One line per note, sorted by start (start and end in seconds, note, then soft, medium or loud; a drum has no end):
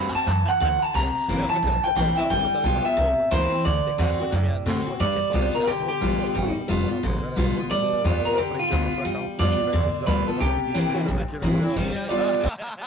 0.00 0.14 G2 loud
0.00 0.13 D3 medium
0.00 0.14 A3 medium
0.00 0.14 C4 medium
0.00 0.13 F#4 loud
0.00 0.11 B5 loud
0.14 0.27 C4 soft
0.14 0.27 F#4 medium
0.14 0.46 A5 medium
0.14 muted upright bass stroke medium
0.27 0.47 F#2 medium
0.27 0.60 E3 medium
0.48 0.60 F#5 loud
0.48 muted upright bass stroke medium
0.60 0.81 D2 loud
0.60 0.93 D3 medium
0.60 0.82 F#5 loud
0.82 0.95 A5 medium
0.82 muted upright bass stroke medium
0.94 1.15 C2 medium
0.94 1.60 C3 medium
0.94 1.46 A#5 loud
1.15 muted upright bass stroke medium
1.28 1.49 G1 medium
1.28 1.49 E3 medium
1.28 1.49 A#3 medium
1.28 1.49 C4 medium
1.28 1.48 E4 loud
1.49 1.62 C4 soft
1.49 1.62 E4 medium
1.49 1.83 A5 medium
1.49 muted upright bass stroke medium
1.62 1.83 A#1 medium
1.62 2.27 G2 medium
1.83 1.95 G5 loud
1.83 muted upright bass stroke medium
1.95 2.16 A1 medium
1.95 2.16 E3 medium
1.95 2.16 A#3 medium
1.95 2.17 C4 medium
1.95 2.16 E4 medium
1.95 2.17 G5 loud
2.17 2.30 C4 soft
2.17 2.29 E4 medium
2.17 2.23 E5 medium
2.17 muted upright bass stroke medium
2.30 2.50 G1 loud
2.30 2.62 G3 medium
2.30 2.85 G5 loud
2.51 muted upright bass stroke medium
2.64 2.84 B1 loud
2.64 2.84 G3 medium
2.64 2.84 B3 medium
2.64 2.83 F4 loud
2.84 2.97 B3 soft
2.84 2.97 F4 medium
2.84 3.28 E5 loud
2.84 muted upright bass stroke medium
2.97 3.18 C2 medium
2.97 3.62 C3 medium
3.19 muted upright bass stroke medium
3.31 3.52 C#2 medium
3.31 3.51 E3 medium
3.31 3.51 A#3 medium
3.31 3.52 C4 medium
3.31 3.50 E4 loud
3.31 3.65 C5 medium
3.52 3.65 C4 soft
3.52 3.64 E4 medium
3.52 muted upright bass stroke medium
3.65 3.86 D2 medium
3.65 3.97 D3 loud
3.65 4.63 D5 medium
3.86 muted upright bass stroke medium
3.98 4.19 E2 medium
3.98 4.19 D3 medium
3.98 4.19 A3 loud
3.98 4.19 C4 medium
3.98 4.18 F#4 loud
4.20 4.33 C4 soft
4.20 4.32 F#4 medium
4.20 muted upright bass stroke medium
4.32 4.53 F#2 medium
4.32 4.98 A2 medium
4.53 muted upright bass stroke medium
4.66 4.86 A2 loud
4.66 4.86 D3 medium
4.66 4.87 A3 medium
4.66 4.87 C4 loud
4.66 4.85 F#4 medium
4.87 5.00 C4 soft
4.87 4.99 F#4 medium
4.87 muted upright bass stroke medium
5.00 5.21 G2 medium
5.00 5.32 G3 loud
5.00 5.53 D5 loud
5.21 muted upright bass stroke medium
5.33 5.54 C2 medium
5.33 5.54 G3 medium
5.33 5.54 B3 medium
5.33 5.53 F4 medium
5.54 5.68 B3 soft
5.54 5.67 F4 medium
5.54 5.67 A#4 medium
5.54 muted upright bass stroke medium
5.67 5.87 B1 medium
5.67 6.33 D3 medium
5.67 5.87 G4 medium
5.88 6.54 G4 loud
5.88 muted upright bass stroke soft
6.01 6.22 A1 medium
6.01 6.33 G3 medium
6.01 6.34 B3 medium
6.01 6.35 F4 medium
6.22 muted upright bass stroke medium
6.35 6.55 G1 medium
6.35 6.67 G3 loud
6.56 muted upright bass stroke medium
6.68 6.89 F1 medium
6.68 6.89 G3 loud
6.68 6.89 B3 medium
6.68 6.88 F4 loud
6.89 7.03 B3 soft
6.89 7.02 F4 medium
6.89 muted upright bass stroke medium
7.03 7.24 A1 medium
7.03 7.68 D3 medium
7.24 muted upright bass stroke medium
7.36 7.57 B1 medium
7.36 7.57 G3 medium
7.36 7.57 B3 medium
7.36 7.57 F4 medium
7.58 7.71 B3 soft
7.58 7.70 F4 medium
7.58 muted upright bass stroke medium
7.71 7.90 D2 loud
7.71 8.03 G3 loud
7.71 8.24 D5 loud
7.92 muted upright bass stroke soft
8.04 8.25 E2 loud
8.04 8.37 G3 medium
8.04 8.37 B3 medium
8.04 8.37 F4 loud
8.25 8.38 A#4 medium
8.25 muted upright bass stroke medium
8.38 8.58 F2 medium
8.38 9.03 D3 medium
8.38 8.58 G4 medium
8.59 9.25 F4 medium
8.59 muted upright bass stroke soft
8.71 8.92 D2 loud
8.71 8.92 G3 medium
8.71 8.92 B3 loud
8.71 8.91 F4 medium
8.93 9.06 B3 medium
8.93 9.05 F4 medium
8.93 muted upright bass stroke medium
9.05 9.25 G2 medium
9.05 9.38 G3 loud
9.27 muted upright bass stroke soft
9.39 9.60 F2 loud
9.39 9.59 G3 medium
9.39 9.59 B3 medium
9.39 9.58 F4 loud
9.39 10.05 D5 loud
9.60 9.73 B3 soft
9.60 9.72 F4 medium
9.60 muted upright bass stroke medium
9.73 9.94 E2 medium
9.73 10.38 D3 medium
9.94 muted upright bass stroke medium
10.07 10.27 D2 loud
10.07 10.27 G3 medium
10.07 10.27 B3 medium
10.07 10.26 F4 loud
10.07 10.27 B4 medium
10.27 10.41 B3 soft
10.27 10.40 F4 medium
10.27 10.40 A4 medium
10.27 muted upright bass stroke medium
10.40 10.61 C2 medium
10.40 11.06 C3 medium
10.40 11.06 G4 loud
10.62 muted upright bass stroke medium
10.74 10.94 A#1 medium
10.74 11.07 E3 medium
10.74 11.07 A#3 loud
10.74 11.07 C4 loud
10.74 11.08 E4 loud
10.95 muted upright bass stroke soft
11.08 11.28 A1 medium
11.08 11.73 G2 medium
11.29 muted upright bass stroke medium
11.42 11.62 G#1 loud
11.42 11.62 E3 medium
11.42 11.62 A#3 medium
11.42 11.62 C4 medium
11.42 11.61 E4 loud
11.62 11.76 C4 soft
11.62 11.75 E4 medium
11.62 muted upright bass stroke medium
11.76 11.96 G1 loud
11.76 12.08 G3 loud
11.97 muted upright bass stroke medium
12.09 12.29 A1 loud
12.09 12.42 G3 medium
12.09 12.42 B3 medium
12.09 12.42 F4 loud
12.09 12.49 D5 loud
12.31 muted upright bass stroke soft
12.43 12.49 B1 medium
12.43 12.49 D3 medium